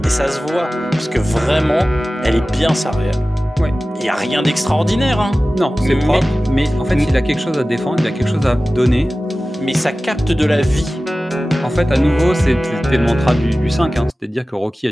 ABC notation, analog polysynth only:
X:1
M:4/4
L:1/16
Q:"Swing 16ths" 1/4=68
K:C#m
V:1 name="Analog polysynth"
[E,G,B,DF]3 [E,G,B,DF]8- [E,G,B,DF]3 z2 | [F,G,B,DF]3 [F,G,B,DF]12- [F,G,B,DF] | [F,G,B,DF]3 [F,G,B,DF]12- [F,G,B,DF] | [E,G,B,DF]3 [E,G,B,DF]12- [E,G,B,DF] |]